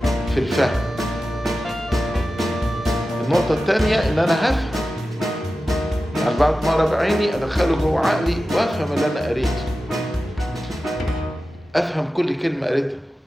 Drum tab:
CC |------------------------------------------------|------------------------------------------------|x-----------------------------------------------|------------------------------------------------|
HH |x-----x-----x-----x-----x-----x-----x-----x-----|x-----x-----x-----x-----x-----x-----x-----x-----|------x-----x-----x-----x-----x-----x-----x-----|x-----x-----x-----x-----x-----x-----x-----x-----|
SD |o-----------o-----------o-----------o-----------|o-----------o-----------o--------o--o-----------|o-----------o-----------o--------o--o-----------|o-----------o-----------o--------o--o-----------|
FT |------------------------------------------------|------------------------------------------------|------------------------------------------------|------------------------------------------------|
BD |o-----o-----------o-----------------------------|o-----o-----------o-----o-----------------------|o-----o-----------o-----------------------------|o-----o-----------o-----------------------------|

CC |------------------------------------------------|------------------------------------------x-----|------------------------------------------------|
HH |x-----x-----x-----x-----x-----x-----x-----x-----|x-----x-----x-----x-----------------------------|------------------------------------------------|
SD |o-----------o-----------o--------o--o-----------|o-----------o-----------o---o---o---o-----------|------------------------------------------------|
FT |------------------------------------------------|----------------------------------------o-------|------------------------------------------------|
BD |o-----o-----------o-----------------------------|o-----o-----------o-----o-----------------o-----|------------------------------------------------|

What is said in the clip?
في الفهم. النقطة الثانية إن أنا هفهم. يعني بعد ما أقرأ بعيني أدخله جوه عقلي وأفهم اللي أنا قريته. أفهم كل كلمة قريتها